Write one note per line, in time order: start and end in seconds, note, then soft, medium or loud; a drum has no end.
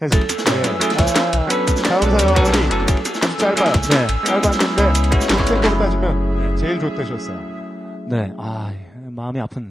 0.11 0.20 F#1 loud
0.11 0.21 F#3 medium
0.11 0.22 A3 medium
0.11 0.22 C#4 medium
0.11 0.22 E4 medium
0.11 0.23 G#4 medium
0.11 1.32 A4 medium
0.11 0.48 A4 medium
0.11 1.31 G#5 medium
0.11 1.32 E6 loud
0.11 kick loud
0.11 closed hi-hat medium
0.11 ride medium
0.11 shaker soft
0.21 ride soft
0.29 snare soft
0.29 closed hi-hat medium
0.29 ride medium
0.29 shaker medium
0.38 snare soft
0.38 shaker soft
0.46 0.64 C#5 loud
0.46 snare loud
0.46 closed hi-hat medium
0.46 ride loud
0.46 shaker soft
0.62 0.73 F#3 medium
0.62 0.73 A3 medium
0.62 0.73 C#4 medium
0.62 0.74 E4 medium
0.62 0.74 G#4 medium
0.62 0.82 B4 medium
0.62 snare medium
0.62 closed hi-hat medium
0.62 ride medium
0.62 shaker soft
0.80 0.90 F#3 loud
0.80 0.90 A3 medium
0.80 0.91 C#4 medium
0.80 0.91 E4 medium
0.80 0.91 G#4 loud
0.80 0.99 A4 loud
0.80 closed hi-hat loud
0.80 ride medium
0.80 shaker medium
0.90 snare medium
0.90 closed hi-hat soft
0.98 1.06 C#2 loud
0.98 1.31 C#5 loud
0.98 kick loud
0.98 snare medium
0.98 closed hi-hat medium
0.98 ride medium
1.06 snare soft
1.06 shaker medium
1.15 snare loud
1.15 closed hi-hat medium
1.15 ride medium
1.15 shaker soft
1.33 1.41 B1 medium
1.33 2.70 B4 medium
1.33 2.70 A5 medium
1.33 2.70 D6 medium
1.33 closed hi-hat medium
1.33 ride medium
1.47 1.98 F#3 medium
1.47 1.99 B3 medium
1.47 2.00 C#4 medium
1.47 1.84 B4 loud
1.47 closed hi-hat medium
1.47 ride medium
1.47 shaker soft
1.51 2.00 D4 medium
1.51 2.01 A4 loud
1.67 kick medium
1.67 snare soft
1.67 closed hi-hat medium
1.67 ride medium
1.67 shaker medium
1.76 snare medium
1.76 shaker soft
1.85 2.18 D5 loud
1.85 snare loud
1.85 closed hi-hat medium
1.85 ride medium
1.85 shaker soft
1.94 snare soft
2.00 2.21 B1 loud
2.00 2.34 F#3 medium
2.00 2.34 B3 medium
2.00 2.34 C#4 medium
2.00 2.35 D4 medium
2.00 2.35 A4 medium
2.00 closed hi-hat medium
2.00 ride medium
2.00 shaker soft
2.19 2.38 E2 medium
2.19 2.36 C#5 loud
2.19 closed hi-hat loud
2.19 ride medium
2.19 shaker soft
2.28 closed hi-hat soft
2.28 ride soft
2.35 2.69 B1 loud
2.35 2.68 F#3 loud
2.35 2.68 B3 loud
2.35 2.69 C#4 loud
2.35 2.69 D4 medium
2.35 2.69 A4 loud
2.35 2.72 B4 loud
2.35 kick loud
2.35 closed hi-hat medium
2.35 ride medium
2.45 snare soft
2.45 shaker medium
2.54 snare loud
2.54 closed hi-hat medium
2.54 ride medium
2.54 shaker soft
2.62 snare soft
2.62 ride soft
2.69 2.86 F#1 medium
2.69 2.85 F#3 medium
2.69 2.86 A3 medium
2.69 2.86 C#4 medium
2.69 2.86 E4 medium
2.69 4.24 A4 medium
2.69 3.19 A4 medium
2.69 2.87 A4 loud
2.69 4.24 G#5 medium
2.69 5.61 E6 medium
2.69 closed hi-hat medium
2.69 ride medium
2.80 snare soft
2.86 2.96 F#1 loud
2.86 2.97 F#3 medium
2.86 2.97 A3 medium
2.86 2.98 C#4 medium
2.86 2.98 E4 medium
2.86 2.98 G#4 medium
2.86 kick loud
2.86 closed hi-hat medium
2.86 ride medium
2.86 shaker soft
2.97 ride soft
3.05 snare soft
3.05 closed hi-hat medium
3.05 ride medium
3.05 shaker medium
3.14 snare medium
3.14 shaker soft
3.22 snare loud
3.22 closed hi-hat medium
3.22 ride medium
3.22 shaker soft
3.38 3.49 F#3 medium
3.38 3.49 A3 medium
3.38 3.49 C#4 medium
3.38 3.50 E4 medium
3.38 3.50 G#4 medium
3.38 snare soft
3.38 closed hi-hat medium
3.38 ride medium
3.38 shaker soft
3.55 3.66 F#3 loud
3.55 3.66 A3 medium
3.55 3.67 C#4 medium
3.55 3.67 E4 medium
3.55 3.67 G#4 loud
3.55 closed hi-hat medium
3.55 ride medium
3.55 shaker soft
3.66 snare medium
3.66 closed hi-hat soft
3.74 3.82 C#2 loud
3.74 kick loud
3.74 snare medium
3.74 closed hi-hat medium
3.74 ride medium
3.83 snare soft
3.83 shaker medium
3.91 snare loud
3.91 closed hi-hat medium
3.91 ride loud
3.91 shaker soft
4.09 4.17 A1 medium
4.09 closed hi-hat medium
4.09 ride medium
4.23 4.74 G#3 medium
4.23 4.75 B3 medium
4.23 4.76 C#4 medium
4.23 5.62 C#5 medium
4.23 5.62 B5 medium
4.23 closed hi-hat medium
4.23 ride medium
4.23 shaker soft
4.27 4.76 E4 medium
4.27 4.77 G#4 loud
4.43 kick medium
4.43 snare soft
4.43 closed hi-hat medium
4.43 ride medium
4.43 shaker medium
4.52 snare medium
4.52 shaker soft
4.60 snare loud
4.60 closed hi-hat medium
4.60 ride medium
4.60 shaker soft
4.70 snare soft
4.76 5.14 C#2 loud
4.76 5.09 G#3 medium
4.76 5.10 B3 medium
4.76 5.10 C#4 medium
4.76 5.10 E4 medium
4.76 5.11 G#4 medium
4.76 closed hi-hat medium
4.76 ride medium
4.76 shaker soft
4.95 closed hi-hat medium
4.95 ride medium
4.95 shaker soft
5.04 closed hi-hat soft
5.04 ride soft
5.11 5.20 G#1 medium
5.11 5.35 G#3 medium
5.11 5.36 B3 medium
5.11 5.36 C#4 medium
5.11 5.36 E4 medium
5.11 5.37 F#4 loud
5.11 kick loud
5.11 closed hi-hat medium
5.11 ride medium
5.21 snare soft
5.21 shaker medium
5.29 5.63 G#1 medium
5.29 snare loud
5.29 closed hi-hat medium
5.29 ride medium
5.29 shaker soft
5.37 5.61 G#3 medium
5.37 5.61 B3 medium
5.37 5.62 C#4 medium
5.37 5.62 E4 medium
5.37 5.63 C#5 loud
5.37 kick medium
5.37 snare soft
5.37 ride soft
5.47 closed hi-hat medium
5.47 ride medium
5.47 shaker soft
5.55 snare soft
5.60 8.66 F#3 medium
5.60 8.68 A3 medium
5.64 6.63 F#1 loud
5.64 8.70 C#4 medium
5.64 8.72 E4 medium
5.64 8.70 G#4 medium
5.64 8.70 E5 medium
5.64 snare loud
5.64 clap medium
5.68 8.74 G#4 medium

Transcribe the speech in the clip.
했습니다. 네. 예. 아, 다음 사연이 아주 짧아요. 네. 짧았는데, 좆된 걸로 따지면, 네. 제일 좆되셨어요. 네. 아, 예. 마음이 아픈